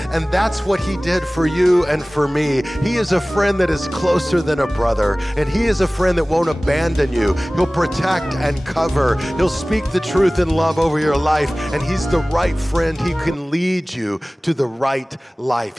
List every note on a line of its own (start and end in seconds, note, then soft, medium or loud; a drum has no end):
0.00 0.65 B1 medium
0.00 0.17 F#4 medium
0.16 0.71 G#4 medium
0.16 closed hi-hat soft
0.36 0.48 A3 medium
0.36 0.48 C#4 medium
0.36 0.48 D#4 medium
0.36 0.49 G#4 medium
0.36 open hi-hat soft
0.49 open hi-hat soft
0.60 snare soft
0.69 0.96 D5 medium
0.69 muted upright bass stroke soft
0.69 snare soft
0.81 1.62 A#1 medium
0.81 0.99 C4 medium
0.81 1.00 D4 medium
0.81 1.00 F4 medium
0.81 1.00 A4 medium
0.81 kick soft
0.81 open hi-hat soft
0.94 1.03 A#4 medium
1.01 1.34 C5 medium
1.14 closed hi-hat soft
1.33 1.46 C4 medium
1.33 1.46 D4 medium
1.33 1.46 F4 medium
1.33 1.46 G4 medium
1.33 open hi-hat soft
1.45 1.65 A#4 medium
1.45 open hi-hat soft
1.65 2.01 A4 medium
1.65 muted upright bass stroke soft
1.65 snare medium
1.65 ride medium
1.79 2.72 G1 medium
1.98 2.09 G4 medium
1.98 snare soft
2.10 2.59 A4 medium
2.10 open hi-hat soft
2.43 2.76 B3 medium
2.43 2.73 D4 medium
2.43 2.77 F4 medium
2.43 2.77 A4 medium
2.43 closed hi-hat soft
2.63 2.93 A#4 medium
2.74 3.68 C2 medium
2.74 2.93 D4 medium
2.74 2.93 D#4 medium
2.74 2.93 G4 medium
2.74 2.94 A#4 medium
2.74 kick soft
2.74 open hi-hat soft
2.95 3.01 D5 medium
2.95 snare soft
3.08 3.30 F5 medium
3.08 closed hi-hat medium
3.27 3.38 D4 medium
3.27 3.39 D#4 medium
3.27 3.39 G4 medium
3.27 3.39 A#4 medium
3.27 3.42 D#5 medium
3.27 snare soft
3.27 open hi-hat soft
3.39 3.60 D5 medium
3.39 open hi-hat soft
3.60 3.76 C5 medium
3.72 4.53 D2 medium
3.72 4.21 C4 medium
3.72 4.21 D4 medium
3.72 4.21 F#4 medium
3.72 4.21 A4 medium
3.72 3.95 D5 medium
3.72 kick soft
3.72 open hi-hat soft
3.92 4.29 C5 medium
3.92 snare medium
3.92 ride medium
4.25 4.67 C4 medium
4.25 4.68 D4 medium
4.25 4.68 F#4 medium
4.25 4.68 A4 medium
4.37 closed hi-hat soft
4.56 4.90 D5 medium
4.56 muted upright bass stroke soft
4.69 5.62 G1 medium
4.69 kick soft
4.69 open hi-hat soft
4.89 5.04 C5 medium
5.01 5.19 A#3 medium
5.01 5.20 C4 medium
5.01 5.20 F4 soft
5.01 5.20 A4 medium
5.01 5.37 A#4 medium
5.01 closed hi-hat soft
5.22 open hi-hat soft
5.34 5.67 A4 medium
5.34 open hi-hat soft
5.53 5.65 A#3 medium
5.53 5.65 C4 medium
5.53 5.65 F4 medium
5.53 5.65 G4 medium
5.53 kick soft
5.66 6.27 G1 medium
5.66 6.28 G4 medium
5.66 kick soft
5.66 open hi-hat soft
5.99 closed hi-hat soft
6.19 open hi-hat soft
6.30 6.61 C#2 medium
6.30 6.62 A#3 medium
6.30 6.63 C4 soft
6.30 6.64 F4 soft
6.30 6.64 A4 medium
6.41 snare medium
6.52 floor tom medium
6.63 6.94 C2 medium
6.63 7.11 A#3 medium
6.63 7.12 C4 medium
6.63 7.12 D4 medium
6.63 7.12 D#4 medium
6.63 7.12 G4 medium
6.63 kick medium
6.63 crash medium
6.95 7.26 A#1 medium
6.95 kick soft
6.95 hi-hat pedal soft
6.95 ride medium
7.15 7.57 A#3 medium
7.15 7.57 C4 medium
7.15 7.29 C4 medium
7.15 7.57 D4 medium
7.15 7.57 D#4 medium
7.15 7.58 F4 medium
7.15 7.32 G#4 medium
7.15 ride soft
7.27 7.37 D#2 medium
7.27 7.50 D4 medium
7.27 7.51 A#4 medium
7.27 kick soft
7.27 ride medium
7.37 7.46 C2 medium
7.47 7.58 A#1 medium
7.47 7.61 D#4 medium
7.47 7.64 C5 medium
7.59 7.91 C#2 medium
7.59 7.81 E4 medium
7.59 7.82 C#5 medium
7.59 kick soft
7.59 ride medium
7.79 8.22 A#3 medium
7.79 8.22 C4 medium
7.79 8.22 C#4 medium
7.79 7.92 D#4 medium
7.79 8.22 E4 medium
7.79 8.23 F#4 medium
7.79 7.95 C5 medium
7.90 8.22 A#1 medium
7.90 8.11 E4 medium
7.90 8.12 C#5 medium
7.90 kick soft
7.90 hi-hat pedal medium
7.90 ride medium
8.11 8.41 A#4 medium
8.11 8.42 E5 loud
8.11 snare medium
8.11 ride medium
8.22 8.54 C2 medium
8.22 8.42 A#3 medium
8.22 8.42 C4 medium
8.22 8.42 C#4 medium
8.22 8.42 E4 medium
8.26 8.43 F#4 medium
8.44 snare medium
8.56 8.87 G#1 medium
8.56 kick soft
8.56 ride medium
8.76 9.18 G#3 medium
8.76 9.18 C4 medium
8.76 9.18 D#4 medium
8.76 9.18 F4 medium
8.76 9.19 G4 medium
8.88 9.20 C2 loud
8.88 kick soft
8.88 hi-hat pedal medium
8.88 ride medium
9.08 9.25 C4 medium
9.08 9.25 G#4 medium
9.08 ride soft
9.20 9.32 D2 medium
9.20 9.39 G#3 medium
9.20 9.38 C4 medium
9.20 9.39 D#4 medium
9.20 9.42 D#4 medium
9.20 9.39 F4 medium
9.20 9.39 G4 medium
9.20 9.42 A#4 medium
9.20 kick soft
9.20 snare soft
9.20 ride medium
9.32 9.42 C2 medium
9.41 9.53 G#1 medium
9.41 kick medium
9.45 9.59 D#4 medium
9.45 9.61 C5 medium
9.53 9.84 D#2 medium
9.53 9.71 F#3 medium
9.53 9.71 C4 medium
9.53 9.71 D4 medium
9.53 9.71 D#4 medium
9.53 9.71 G#4 medium
9.53 kick soft
9.53 ride medium
9.57 9.75 F#4 medium
9.57 9.76 D5 medium
9.72 9.90 C5 medium
9.72 kick medium
9.72 ride soft
9.77 9.91 D#4 medium
9.85 10.16 A#2 medium
9.85 10.09 D5 medium
9.85 kick soft
9.85 ride medium
9.90 10.10 F#4 medium
10.05 10.16 F#3 medium
10.05 10.17 C4 medium
10.05 10.17 D4 medium
10.05 10.17 D#4 medium
10.05 10.17 G#4 medium
10.05 10.39 G#4 medium
10.05 10.38 F5 medium
10.17 10.48 G#2 medium
10.17 kick soft
10.17 hi-hat pedal medium
10.17 ride medium
10.37 kick medium
10.37 ride soft
10.49 10.81 G2 medium
10.49 10.68 G3 medium
10.49 10.67 A#3 medium
10.49 10.68 D4 medium
10.49 10.68 F4 medium
10.49 10.68 A#4 medium
10.49 kick soft
10.49 ride medium
10.69 snare medium
10.82 11.13 D#2 medium
10.82 kick soft
10.82 hi-hat pedal medium
10.82 ride medium
11.01 11.13 G3 medium
11.01 11.13 A#3 medium
11.01 11.19 C4 medium
11.01 11.13 D4 medium
11.01 11.13 F4 medium
11.01 11.20 G#4 medium
11.01 11.14 A#4 medium
11.01 ride soft
11.14 11.45 D2 medium
11.14 11.35 D4 medium
11.14 kick soft
11.14 ride medium
11.18 11.36 A#4 medium
11.35 11.41 D#4 medium
11.35 11.41 C5 medium
11.35 ride medium
11.43 11.77 A#1 medium
11.43 11.64 G#3 medium
11.43 11.64 B3 medium
11.43 11.51 D4 medium
11.43 11.52 B4 medium
11.43 kick soft
11.47 11.64 D4 medium
11.47 11.64 F4 medium
11.47 11.72 F4 medium
11.47 11.64 A#4 medium
11.47 11.73 D5 loud
11.47 ride medium
11.67 11.85 D#4 medium
11.67 snare medium
11.71 11.82 B4 medium
11.78 12.09 B1 medium
11.78 12.03 D5 medium
11.78 kick soft
11.78 ride medium
11.83 12.01 F4 medium
11.97 12.09 G#3 medium
11.97 12.09 B3 medium
11.97 12.09 D4 medium
11.97 12.09 F4 medium
11.97 12.31 G#4 medium
11.97 12.09 A#4 medium
11.97 kick medium
11.97 crash medium
12.01 12.32 F5 loud
12.10 12.41 G#1 medium
12.10 hi-hat pedal medium
12.31 ride medium
12.42 12.74 G1 medium
12.42 12.60 G3 medium
12.42 12.61 C4 medium
12.42 12.60 D#4 medium
12.42 12.61 F4 medium
12.42 12.61 A#4 medium
12.42 kick soft
12.42 ride medium
12.74 13.06 A#1 medium
12.74 kick soft
12.74 hi-hat pedal medium
12.74 ride medium
12.95 13.07 C4 medium
12.95 13.08 G#4 medium
12.95 ride soft
13.07 13.16 C2 medium
13.07 13.30 D#4 medium
13.07 13.32 A#4 medium
13.07 kick soft
13.07 ride medium
13.16 13.26 A#1 medium
13.26 13.36 G1 medium
13.26 13.36 G3 medium
13.26 13.36 D4 medium
13.26 13.36 D#4 medium
13.26 13.36 F4 medium
13.26 13.36 B4 medium
13.30 13.36 C5 medium